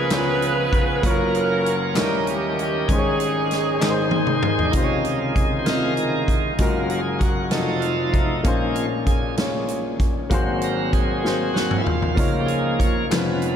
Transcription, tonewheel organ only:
0.00 0.10 G#3 soft
0.00 0.10 G#4 medium
0.10 1.03 F3 medium
0.10 1.04 B3 medium
0.10 1.02 C#4 medium
0.10 0.17 G4 medium
0.18 1.07 G#4 medium
1.04 1.96 F#3 medium
1.04 1.95 C#4 medium
1.04 1.96 F4 medium
1.04 1.96 A#4 medium
1.96 2.87 D#3 medium
1.96 2.87 C#4 medium
1.96 2.02 E4 medium
1.96 2.89 D#5 medium
2.02 2.92 G4 medium
2.88 3.77 D#3 medium
2.88 3.78 G#3 medium
2.88 3.81 C#4 medium
2.88 3.79 G#4 medium
3.79 4.70 D#3 medium
3.79 4.70 G#3 medium
3.79 4.73 G#4 medium
3.79 4.73 C5 medium
4.65 4.73 D4 medium
4.71 6.54 D#3 soft
4.71 6.54 G#3 soft
4.71 5.20 D#4 medium
4.71 5.17 F4 soft
5.18 5.34 F4 medium
5.34 5.57 G#4 medium
5.59 5.66 C5 medium
5.65 5.94 C#3 soft
5.65 5.94 C4 soft
5.65 5.94 F4 soft
5.65 6.24 A#4 medium
6.59 7.00 F#3 soft
6.59 7.01 A#3 soft
6.59 7.01 F5 soft
6.91 7.22 G#4 medium
7.19 7.84 F#4 medium
7.51 8.41 F3 soft
7.51 8.41 A3 soft
7.51 8.11 D#4 medium
7.80 8.14 F4 medium
8.12 8.77 D#4 medium
8.45 8.86 A#2 soft
8.45 8.86 G#3 soft
8.45 8.86 C#4 medium
8.75 8.89 F4 medium
9.07 9.36 G#4 medium
10.29 11.51 G#2 soft
10.29 11.52 F#3 soft
10.29 11.53 C4 medium
10.64 10.92 A#4 medium
10.93 11.57 G#4 medium
11.52 11.82 G#2 soft
11.52 11.82 F#3 soft
11.52 11.83 C4 soft
11.52 11.77 F#4 medium
11.78 11.86 E4 medium
11.84 12.36 F4 medium
12.15 13.05 C#3 soft
12.15 13.06 F3 soft
12.15 13.06 A#3 medium
12.40 12.48 G4 medium
12.46 12.79 G#4 medium
12.79 13.08 C#5 medium
13.10 13.55 F2 medium
13.10 13.55 F3 soft
13.10 13.55 B3 medium

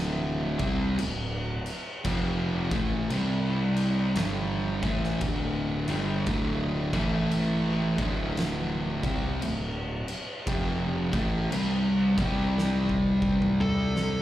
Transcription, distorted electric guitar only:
0.00 0.57 D2 medium
0.00 0.57 A2 medium
0.00 0.58 D3 medium
0.58 0.97 C3 medium
0.58 0.98 G3 loud
0.58 0.98 C4 loud
0.99 1.52 D2 medium
0.99 1.52 A2 medium
2.05 2.69 F2 loud
2.05 2.70 C3 loud
2.05 2.70 F3 loud
2.71 3.09 A2 medium
2.71 3.10 E3 medium
2.71 3.10 A3 loud
3.11 4.15 C3 loud
3.11 4.15 G3 loud
3.11 4.16 C4 loud
4.16 4.81 G2 loud
4.16 4.81 D3 loud
4.16 4.82 G3 loud
4.83 5.21 A2 medium
4.83 5.21 E3 medium
4.83 5.21 A3 loud
5.21 5.86 D2 loud
5.21 5.86 A2 loud
5.21 5.87 D3 loud
5.88 6.26 G2 medium
5.88 6.26 D3 medium
5.88 6.27 G3 loud
6.26 6.93 D2 loud
6.26 6.93 A2 loud
6.26 6.94 D3 loud
6.93 7.96 A2 medium
6.93 7.97 E3 medium
6.93 7.97 A3 loud
7.98 9.01 D2 medium
7.98 9.02 A2 loud
7.98 9.02 D3 loud
9.03 9.41 C3 medium
9.03 9.41 G3 medium
9.03 9.42 C4 loud
9.43 9.95 D2 medium
9.43 9.96 A2 medium
10.47 11.11 F2 medium
10.47 11.11 C3 loud
10.47 11.12 F3 loud
11.12 11.50 A2 medium
11.12 11.51 E3 medium
11.12 11.51 A3 medium
11.51 12.15 C3 medium
11.51 12.15 G3 loud
11.51 12.16 C4 medium
12.17 14.21 C3 medium
12.17 14.21 G3 loud
12.17 14.21 C4 medium

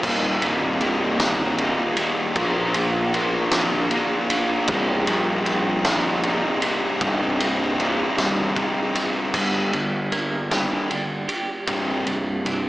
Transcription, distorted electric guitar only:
0.03 0.81 D#2 loud
0.03 0.81 A#2 loud
0.03 0.42 D#3 loud
0.03 0.41 G3 loud
0.03 0.42 A#3 loud
0.03 0.40 D#4 loud
0.41 0.80 D#3 medium
0.41 0.80 G3 medium
0.41 0.82 A#3 medium
0.41 0.81 D#4 medium
0.81 1.20 D#3 medium
0.81 1.19 G3 medium
0.81 1.19 A#3 medium
0.81 1.18 D#4 medium
1.19 1.98 D#2 medium
1.19 1.98 A#2 medium
1.19 1.57 D#3 medium
1.19 1.57 G3 medium
1.19 1.58 A#3 medium
1.19 1.58 D#4 medium
1.58 2.33 D#3 medium
1.58 2.34 G3 medium
1.58 2.34 A#3 medium
1.58 2.34 D#4 medium
2.36 3.13 A#2 loud
2.36 3.14 F3 medium
2.36 2.75 A#3 loud
2.36 2.75 D4 loud
2.36 2.74 F4 loud
2.36 2.73 A#4 loud
2.74 3.13 A#3 medium
2.74 3.13 D4 medium
2.74 3.14 F4 medium
2.74 3.15 A#4 medium
3.14 3.53 A#3 medium
3.14 3.52 D4 medium
3.14 3.52 F4 medium
3.14 3.51 A#4 medium
3.52 4.31 A#2 medium
3.52 4.31 F3 medium
3.52 3.90 A#3 medium
3.52 3.90 D4 medium
3.52 3.91 F4 medium
3.52 3.92 A#4 medium
3.91 4.66 A#3 medium
3.91 4.67 D4 medium
3.91 4.67 F4 medium
3.91 4.67 A#4 medium
4.69 5.86 C2 loud
4.69 5.45 G2 loud
4.69 5.08 C3 loud
4.69 5.08 G3 loud
4.69 5.07 D#4 loud
5.07 5.46 C3 medium
5.07 5.47 G3 medium
5.07 5.47 D#4 medium
5.46 5.85 G2 medium
5.46 5.85 C3 medium
5.46 5.85 G3 medium
5.46 5.84 D#4 medium
5.85 6.63 C2 medium
5.85 6.22 G2 medium
5.85 6.23 C3 medium
5.85 6.24 G3 medium
5.85 6.24 D#4 loud
6.23 6.99 G2 medium
6.23 6.99 C3 medium
6.23 7.02 G3 medium
6.23 7.00 D#4 medium
7.01 7.79 C2 loud
7.01 7.78 G2 loud
7.01 7.41 C3 loud
7.01 7.40 G3 loud
7.01 7.39 D#4 loud
7.40 7.79 C3 medium
7.40 7.79 G3 medium
7.40 7.80 D#4 medium
7.79 8.18 G2 medium
7.79 8.18 C3 medium
7.79 8.17 G3 medium
7.79 8.17 D#4 medium
8.18 8.97 C2 medium
8.18 8.55 G2 medium
8.18 8.56 C3 medium
8.18 8.57 G3 medium
8.18 8.58 D#4 loud
8.57 9.32 G2 medium
8.57 9.33 C3 medium
8.57 9.33 G3 medium
8.57 9.33 D#4 medium
9.35 9.71 G2 medium
9.35 9.71 D3 medium
9.35 9.71 G3 loud
9.73 10.08 G2 medium
9.73 10.08 D3 medium
10.12 10.47 G2 medium
10.12 10.47 D3 medium
10.51 10.88 G2 medium
10.51 10.88 D3 medium
10.51 10.88 G3 loud
10.90 11.25 G2 medium
10.90 11.25 D3 medium
11.68 12.04 C2 medium
11.68 12.04 G2 medium
11.68 12.05 C3 loud
12.06 12.41 C2 medium
12.06 12.42 G2 medium
12.45 12.69 C2 medium
12.45 12.69 G2 medium

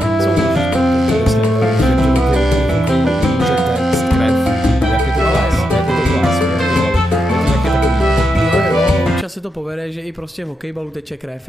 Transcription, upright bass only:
0.00 0.33 G2 medium
0.36 1.20 F2 medium
1.26 1.76 A2 loud
1.79 2.63 C2 medium
2.68 3.18 E2 loud
3.22 4.05 F2 medium
4.10 4.60 F2 loud
4.63 5.46 C2 medium
5.52 6.02 E2 loud
6.05 6.88 F2 loud
6.94 7.43 F2 loud
7.47 8.29 C2 loud
8.35 8.84 E2 loud
8.88 9.21 F2 loud

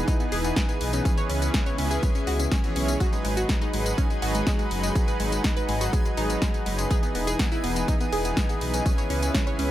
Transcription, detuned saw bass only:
0.32 0.52 E1 loud
0.81 1.01 B1 medium
1.30 1.49 C#2 loud
1.78 1.98 C#2 medium
2.27 2.47 C#2 medium
2.76 2.96 B1 loud
3.25 3.45 G#1 loud
3.74 3.93 G#1 medium
4.22 4.42 G#1 medium
4.71 4.91 F#1 medium
5.20 5.40 G#1 loud
5.69 5.88 G#1 medium
6.17 6.37 G#1 medium
6.66 6.86 F#1 medium
7.15 7.35 E1 loud
7.64 7.84 E1 medium
8.13 8.32 E1 loud
8.61 8.81 B1 medium
9.10 9.30 C#2 loud
9.59 9.70 C#2 medium

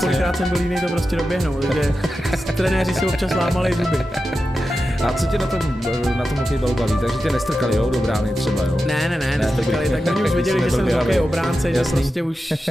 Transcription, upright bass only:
0.14 0.41 D2 loud
0.45 0.63 D2 medium
0.77 0.95 D2 medium
0.97 1.25 G1 loud
1.30 1.53 D2 medium
1.51 1.78 G1 loud
1.82 2.00 G1 loud
2.03 2.22 D2 medium
2.25 2.44 B1 medium
2.46 2.65 A1 medium
2.67 2.94 A1 loud
2.99 3.22 E2 medium
3.20 3.47 A1 loud
3.51 3.78 A1 loud
3.82 4.00 A1 medium
4.14 4.32 G1 loud
4.35 4.62 F1 loud
4.66 4.90 C2 medium
4.88 5.15 F1 loud
5.19 5.47 F1 loud
5.51 5.69 F1 medium
5.82 6.01 F1 medium
6.04 6.31 G1 loud
6.35 6.58 D2 loud
6.57 6.84 G1 loud
6.88 7.15 G1 loud
7.20 7.38 G1 medium
7.51 7.69 B1 medium
7.73 8.00 C2 loud
8.04 8.27 G2 medium
8.26 8.53 C2 loud
8.57 8.85 C2 loud
8.89 9.07 C2 medium
9.20 9.39 C2 medium
9.42 9.69 C2 medium
9.74 10.37 G2 medium
10.47 11.02 C2 medium
11.11 11.38 F2 medium
11.42 12.06 C2 medium

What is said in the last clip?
kolikrát jsem byl jiný to prostě doběhnout, takže trenéři si občas lámali zuby. A co tě na tom, na tom hokejbalu baví? Takže tě nestrkali, jo, do brány třeba, jo? Ne, ne, ne, ne nestrkali, dobrý. tak oni už věděli, že jsem z hokej obránce, Jasný. že prostě už